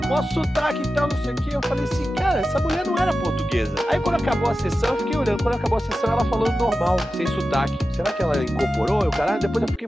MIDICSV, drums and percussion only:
0, 0, Header, 1, 2, 480
1, 0, Start_track
1, 0, Key_signature, 6, "major"
1, 0, Tempo, 535714
1, 33, Time_signature, 4, 2, 24, 8
1, 8742, End_track
2, 0, Start_track
2, 0, Title_t, "Drums"
2, 32, Note_on_c, 9, 42, 84
2, 121, Note_off_c, 9, 42, 0
2, 150, Note_on_c, 9, 42, 54
2, 240, Note_off_c, 9, 42, 0
2, 273, Note_on_c, 9, 42, 73
2, 363, Note_off_c, 9, 42, 0
2, 390, Note_on_c, 9, 36, 93
2, 394, Note_on_c, 9, 42, 51
2, 480, Note_off_c, 9, 36, 0
2, 484, Note_off_c, 9, 42, 0
2, 509, Note_on_c, 9, 39, 114
2, 511, Note_on_c, 9, 42, 87
2, 599, Note_off_c, 9, 39, 0
2, 600, Note_off_c, 9, 42, 0
2, 632, Note_on_c, 9, 42, 61
2, 722, Note_off_c, 9, 42, 0
2, 753, Note_on_c, 9, 42, 76
2, 843, Note_off_c, 9, 42, 0
2, 872, Note_on_c, 9, 42, 55
2, 961, Note_off_c, 9, 42, 0
2, 990, Note_on_c, 9, 42, 82
2, 994, Note_on_c, 9, 36, 93
2, 1080, Note_off_c, 9, 42, 0
2, 1084, Note_off_c, 9, 36, 0
2, 1113, Note_on_c, 9, 42, 52
2, 1202, Note_off_c, 9, 42, 0
2, 1229, Note_on_c, 9, 42, 65
2, 1232, Note_on_c, 9, 36, 92
2, 1319, Note_off_c, 9, 42, 0
2, 1321, Note_off_c, 9, 36, 0
2, 1352, Note_on_c, 9, 42, 49
2, 1441, Note_off_c, 9, 42, 0
2, 1471, Note_on_c, 9, 39, 113
2, 1473, Note_on_c, 9, 42, 88
2, 1561, Note_off_c, 9, 39, 0
2, 1562, Note_off_c, 9, 42, 0
2, 1590, Note_on_c, 9, 42, 50
2, 1680, Note_off_c, 9, 42, 0
2, 1713, Note_on_c, 9, 46, 80
2, 1714, Note_on_c, 9, 36, 87
2, 1803, Note_off_c, 9, 46, 0
2, 1804, Note_off_c, 9, 36, 0
2, 1832, Note_on_c, 9, 42, 55
2, 1921, Note_off_c, 9, 42, 0
2, 1951, Note_on_c, 9, 42, 80
2, 1952, Note_on_c, 9, 36, 115
2, 2041, Note_off_c, 9, 36, 0
2, 2041, Note_off_c, 9, 42, 0
2, 2069, Note_on_c, 9, 42, 52
2, 2159, Note_off_c, 9, 42, 0
2, 2192, Note_on_c, 9, 42, 73
2, 2282, Note_off_c, 9, 42, 0
2, 2310, Note_on_c, 9, 36, 91
2, 2314, Note_on_c, 9, 42, 53
2, 2399, Note_off_c, 9, 36, 0
2, 2404, Note_off_c, 9, 42, 0
2, 2429, Note_on_c, 9, 39, 114
2, 2431, Note_on_c, 9, 42, 87
2, 2519, Note_off_c, 9, 39, 0
2, 2520, Note_off_c, 9, 42, 0
2, 2553, Note_on_c, 9, 42, 62
2, 2642, Note_off_c, 9, 42, 0
2, 2674, Note_on_c, 9, 42, 73
2, 2763, Note_off_c, 9, 42, 0
2, 2792, Note_on_c, 9, 42, 55
2, 2882, Note_off_c, 9, 42, 0
2, 2911, Note_on_c, 9, 42, 82
2, 3000, Note_off_c, 9, 42, 0
2, 3035, Note_on_c, 9, 42, 54
2, 3124, Note_off_c, 9, 42, 0
2, 3150, Note_on_c, 9, 42, 69
2, 3152, Note_on_c, 9, 36, 92
2, 3239, Note_off_c, 9, 42, 0
2, 3242, Note_off_c, 9, 36, 0
2, 3273, Note_on_c, 9, 42, 47
2, 3363, Note_off_c, 9, 42, 0
2, 3392, Note_on_c, 9, 39, 122
2, 3394, Note_on_c, 9, 42, 89
2, 3482, Note_off_c, 9, 39, 0
2, 3483, Note_off_c, 9, 42, 0
2, 3511, Note_on_c, 9, 42, 50
2, 3600, Note_off_c, 9, 42, 0
2, 3634, Note_on_c, 9, 42, 79
2, 3724, Note_off_c, 9, 42, 0
2, 3753, Note_on_c, 9, 42, 55
2, 3843, Note_off_c, 9, 42, 0
2, 3873, Note_on_c, 9, 42, 84
2, 3962, Note_off_c, 9, 42, 0
2, 3991, Note_on_c, 9, 42, 54
2, 4080, Note_off_c, 9, 42, 0
2, 4114, Note_on_c, 9, 42, 77
2, 4203, Note_off_c, 9, 42, 0
2, 4231, Note_on_c, 9, 36, 96
2, 4236, Note_on_c, 9, 42, 51
2, 4321, Note_off_c, 9, 36, 0
2, 4326, Note_off_c, 9, 42, 0
2, 4350, Note_on_c, 9, 39, 112
2, 4352, Note_on_c, 9, 42, 85
2, 4440, Note_off_c, 9, 39, 0
2, 4441, Note_off_c, 9, 42, 0
2, 4474, Note_on_c, 9, 42, 60
2, 4563, Note_off_c, 9, 42, 0
2, 4594, Note_on_c, 9, 42, 73
2, 4683, Note_off_c, 9, 42, 0
2, 4712, Note_on_c, 9, 42, 57
2, 4802, Note_off_c, 9, 42, 0
2, 4830, Note_on_c, 9, 42, 82
2, 4834, Note_on_c, 9, 36, 96
2, 4920, Note_off_c, 9, 42, 0
2, 4924, Note_off_c, 9, 36, 0
2, 4954, Note_on_c, 9, 42, 55
2, 5043, Note_off_c, 9, 42, 0
2, 5070, Note_on_c, 9, 42, 65
2, 5072, Note_on_c, 9, 36, 89
2, 5160, Note_off_c, 9, 42, 0
2, 5162, Note_off_c, 9, 36, 0
2, 5192, Note_on_c, 9, 42, 50
2, 5281, Note_off_c, 9, 42, 0
2, 5312, Note_on_c, 9, 39, 113
2, 5314, Note_on_c, 9, 42, 88
2, 5402, Note_off_c, 9, 39, 0
2, 5403, Note_off_c, 9, 42, 0
2, 5431, Note_on_c, 9, 42, 50
2, 5520, Note_off_c, 9, 42, 0
2, 5554, Note_on_c, 9, 42, 79
2, 5555, Note_on_c, 9, 36, 84
2, 5643, Note_off_c, 9, 42, 0
2, 5644, Note_off_c, 9, 36, 0
2, 5673, Note_on_c, 9, 42, 56
2, 5762, Note_off_c, 9, 42, 0
2, 5792, Note_on_c, 9, 36, 117
2, 5792, Note_on_c, 9, 42, 81
2, 5881, Note_off_c, 9, 42, 0
2, 5882, Note_off_c, 9, 36, 0
2, 5910, Note_on_c, 9, 42, 57
2, 5999, Note_off_c, 9, 42, 0
2, 6033, Note_on_c, 9, 42, 73
2, 6123, Note_off_c, 9, 42, 0
2, 6151, Note_on_c, 9, 36, 98
2, 6154, Note_on_c, 9, 42, 51
2, 6240, Note_off_c, 9, 36, 0
2, 6244, Note_off_c, 9, 42, 0
2, 6270, Note_on_c, 9, 39, 111
2, 6272, Note_on_c, 9, 42, 87
2, 6360, Note_off_c, 9, 39, 0
2, 6361, Note_off_c, 9, 42, 0
2, 6394, Note_on_c, 9, 42, 60
2, 6484, Note_off_c, 9, 42, 0
2, 6515, Note_on_c, 9, 42, 74
2, 6604, Note_off_c, 9, 42, 0
2, 6633, Note_on_c, 9, 42, 55
2, 6723, Note_off_c, 9, 42, 0
2, 6752, Note_on_c, 9, 42, 86
2, 6842, Note_off_c, 9, 42, 0
2, 6875, Note_on_c, 9, 42, 57
2, 6965, Note_off_c, 9, 42, 0
2, 6991, Note_on_c, 9, 42, 65
2, 6993, Note_on_c, 9, 36, 92
2, 7081, Note_off_c, 9, 42, 0
2, 7082, Note_off_c, 9, 36, 0
2, 7113, Note_on_c, 9, 42, 49
2, 7202, Note_off_c, 9, 42, 0
2, 7232, Note_on_c, 9, 39, 121
2, 7233, Note_on_c, 9, 42, 86
2, 7321, Note_off_c, 9, 39, 0
2, 7323, Note_off_c, 9, 42, 0
2, 7351, Note_on_c, 9, 42, 52
2, 7440, Note_off_c, 9, 42, 0
2, 7474, Note_on_c, 9, 42, 81
2, 7563, Note_off_c, 9, 42, 0
2, 7592, Note_on_c, 9, 42, 57
2, 7682, Note_off_c, 9, 42, 0
2, 7712, Note_on_c, 9, 42, 81
2, 7802, Note_off_c, 9, 42, 0
2, 7830, Note_on_c, 9, 42, 52
2, 7919, Note_off_c, 9, 42, 0
2, 7953, Note_on_c, 9, 42, 74
2, 8043, Note_off_c, 9, 42, 0
2, 8070, Note_on_c, 9, 36, 91
2, 8074, Note_on_c, 9, 42, 49
2, 8160, Note_off_c, 9, 36, 0
2, 8163, Note_off_c, 9, 42, 0
2, 8189, Note_on_c, 9, 39, 110
2, 8190, Note_on_c, 9, 42, 85
2, 8279, Note_off_c, 9, 39, 0
2, 8280, Note_off_c, 9, 42, 0
2, 8313, Note_on_c, 9, 42, 64
2, 8403, Note_off_c, 9, 42, 0
2, 8434, Note_on_c, 9, 42, 73
2, 8524, Note_off_c, 9, 42, 0
2, 8552, Note_on_c, 9, 42, 53
2, 8642, Note_off_c, 9, 42, 0
2, 8670, Note_on_c, 9, 42, 81
2, 8675, Note_on_c, 9, 36, 96
2, 8742, Note_off_c, 9, 36, 0
2, 8742, Note_off_c, 9, 42, 0
2, 8742, End_track
0, 0, End_of_file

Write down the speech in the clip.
mó sotaque e tal, não sei o que. Eu falei assim, cara, essa mulher não era portuguesa. Aí quando acabou a sessão, eu fiquei olhando. Quando acabou a sessão, ela falando normal, sem sotaque. Será que ela incorporou? Eu, caralho, depois eu fiquei